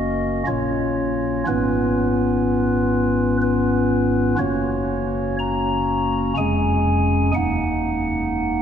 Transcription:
pipe organ
Already playing: F#1 F#2 A#3 C#4 F#4 D#5
0.47 A#1 A#2 A#3 C#4 F4 C#5
1.47 G#1 G#2 B3 C#4 F4 B4
3.42 B4
4.38 F#1 F#2 A#3 C#4 F#4 C#5
5.39 A#5
6.37 F1 F2 G#3 C#4 G#4 G#5
7.34 D#1 D#2 A#3 D#4 F#5

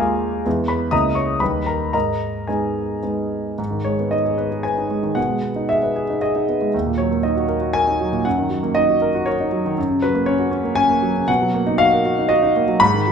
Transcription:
grand piano
Already playing: D#2 G#3 G#4 A#4 D5 F5 G#5 A#5 D6
0.00 A#3 F4
0.45 E2 G#3 B3 E4
0.68 B4 B5
0.91 C#2 A#3 E4 D#5 A#5 D#6
1.15 C#5 C#6
1.40 D#2 G3 A#3 D#4 B4 B5
1.66 A#4 A#5
1.93 G#2 A#4 D#5 A#5
2.47 G#3 B3 D#4 G#4 D#5 G#5
3.03 G#3 B3 D#4
3.58 G#2
3.71 D#3
3.84 G#3 C#5
3.99 B3
4.11 D#4 D#5
4.25 G#4
4.38 B4
4.51 G#4
4.63 B4 G#5
4.78 D#4
4.91 G#3
5.03 D#3
5.15 B2 F#5
5.29 G#3
5.43 B3
5.56 D#4
5.69 G#4 E5
5.83 B4
5.96 G#4
6.10 D#4
6.21 G#4 D#5
6.36 D#4
6.49 B3
6.61 G#3
6.74 D#2
6.87 A#2
6.98 F#3 C#5
7.12 A#3
7.23 D#4 D#5
7.36 F#4
7.48 A#4
7.61 F#4
7.73 A#4 G#5
7.87 D#4
8.00 F#3
8.12 A#2
8.25 F#2 F#5
8.38 D#3
8.50 F#3
8.63 A#3
8.75 D#4 D#5
8.89 F#4
9.02 A#4
9.15 F#4
9.26 A#4 C#5
9.40 D#4
9.52 F#3
9.65 D#3
9.78 F#2
9.90 C#3
10.02 F#3 B4
10.15 A#3
10.26 C#4 C#5
10.39 F#4
10.51 C#4
10.64 A#3
10.75 C#4 G#5
10.89 A#3
11.02 F#3
11.16 C#3
11.28 B2 F#5
11.42 F#3
11.54 A#3
11.67 D#4
11.78 F#4 F5
11.93 A#4
12.05 F#4
12.18 D#4
12.29 F#4 D#5
12.42 D#4
12.56 A#3
12.68 F#3
12.80 G#2 B5
12.94 D#3
13.07 F#3

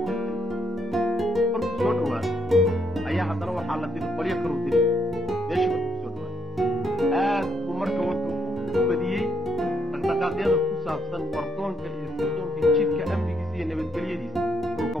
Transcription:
nylon-string guitar
0.06 G3 A#3 F4 D5
0.50 F4
0.77 D5
0.91 A#3 F4
1.19 G#4
1.35 A#4
1.62 C5
1.78 G#2 D#3 B3 F#4 B4
2.06 D#4
2.21 G#2 F#4
2.49 F#2 A#4
2.65 F2 A3 C4 D#4 A4
2.96 D#4
3.11 G2
3.41 A2
3.57 A#2 F3 C4 D4 F4
4.01 F4
4.30 F4
4.44 F3
4.72 A#4
5.13 A4
5.28 G#2 G#4
5.55 F#4
5.70 D#4
6.16 D#3
6.57 A#2 F#4
6.85 C3 G#4
6.99 C#3 G#3 C#4 F4 A#4
7.43 C5
7.86 G#3 C#5
8.29 C3
8.56 A#2
8.68 G#4
8.73 G#2 D#3 B3 F#4 A#4
9.18 G#4
9.46 F#4
9.58 C#3 F3 B3 D#4 F4
10.04 G4
10.31 G#4
10.45 D#3 D#4 G4 A#4
10.89 C5
11.19 G4
11.33 D#4 D5
11.78 D#3
12.07 D3
12.19 C3 D#3 D#4 A#4
12.23 G4
12.62 D3 A#4
12.91 D#3
13.06 F2 A3 D#4 F#4 C5
13.79 C5
13.94 A#2 C5
14.35 F4
14.63 F4
14.78 A#3 A4

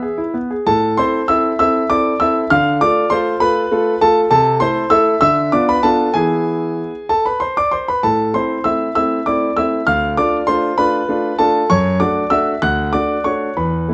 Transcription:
grand piano
Already playing: B4 E5
0.02 G#4
0.18 E4
0.34 B3
0.51 G#4
0.67 A2 A4 A5
0.97 C4 E4 A4 C5 C6
1.28 C4 E4 A4 E5 E6
1.59 C4 E4 A4 E5 E6
1.90 C4 E4 A4 D5 D6
2.20 C4 E4 A4 E5 E6
2.50 D3 F5 F6
2.81 A3 F4 A4 D5 D6
3.10 A3 F4 A4 C5 C6
3.40 A3 F4 A4 B4 B5
3.72 A3 F4 A4
4.01 A3 F4 A4 A5
4.31 C3 A4 A5
4.60 A3 E4 A4 C5 C6
4.90 A3 E4 A4 E5 E6
5.21 D3 E5 E6
5.52 B3 D4 F4 D5 D6
5.69 B4 B5
5.83 B3 D4 F4 A4 A5
6.14 E3 B3 E4 G#4 G#5
7.09 A4 A5
7.26 B4 B5
7.40 C5 C6
7.57 D5 D6
7.71 C5 C6
7.88 B4 B5
8.03 A2 A4 A5
8.34 A3 C4 E4 C5 C6
8.64 A3 C4 E4 E5 E6
8.95 A3 C4 E4 E5 E6
9.26 A3 C4 E4 D5 D6
9.57 A3 C4 E4 E5 E6
9.87 D2 F5 F6
10.17 A3 D4 F4 D5 D6
10.47 A3 D4 F4 C5 C6
10.78 A3 D4 F4 B4 B5
11.09 A3 D4 F4
11.39 A3 D4 F4 A4 A5
11.70 F#2 C#5 C#6
12.00 A3 D4 F#4 D5 D6
12.30 A3 D4 F#4 E5 E6
12.62 D2 F#5 F#6
12.93 A3 D4 F#4 D5 D6
13.24 A3 D4 F#4 C#5 C#6
13.57 E2 B4 B5
13.89 A3 B3 E4

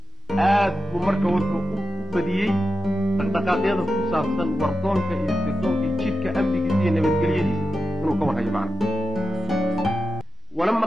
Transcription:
nylon-string guitar
0.29 G2 A#4
0.66 D3
1.02 G3 D5
1.40 D4 C5
1.77 G4
2.13 D4 A#4
2.47 G2 G4
2.84 G3
3.19 A3
3.53 C4 A4
3.88 A3 A#4
4.24 C4 C5
4.60 F#2 D5
4.96 F#3 C5
5.28 A3 D#5
5.63 C4 D5
5.99 A4 D#5
6.35 C4 D5
6.70 G2 C5
7.04 D3 A#4
7.38 G3 A4
7.73 D4 G4
8.10 G3
8.46 D4
8.81 A2 A4
9.16 F#3
9.49 F#3 D4 F#5
9.78 A5
9.85 A#2 G5

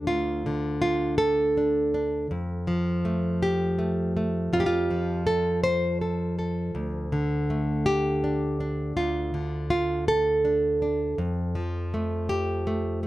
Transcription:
nylon-string guitar
Already playing: D3 A3
0.07 D2 F4
0.46 D3
0.82 F4
1.18 A4
1.57 D4
1.94 D4
2.31 F2
2.67 F3
3.05 A3
3.43 G4
3.79 A3
4.17 A3
4.53 F2 F4
4.60 G4
4.66 F4
4.90 F3
5.27 A4
5.64 C5
6.01 A4
6.39 A4
6.75 D2
7.12 D3
7.50 A3
7.86 G4
8.24 D4
8.60 D4
8.96 D2 F4
9.34 D3
9.70 F4
10.08 A4
10.45 D4
10.82 D4
11.18 F2
11.55 F3
11.94 A3
12.29 G4
12.67 A3
13.03 A3

